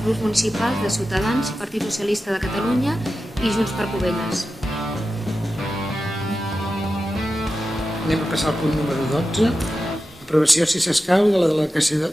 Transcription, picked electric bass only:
Already playing: A1
0.23 A1
0.55 G1
0.86 A1
1.17 D2
2.43 A1
2.75 A1
3.06 muted picked electric bass stroke
3.37 C2
4.00 A1
4.32 muted picked electric bass stroke
4.63 D2
4.95 A1
5.26 A1
5.57 G1
5.89 G2
7.16 A2
7.47 A1
9.62 A1

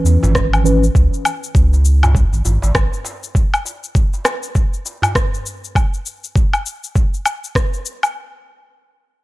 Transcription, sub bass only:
0.04 E2
0.23 G#1
0.95 C#2
1.55 C#2
2.33 G#1
2.45 G#1
2.63 G#1
2.75 G#1

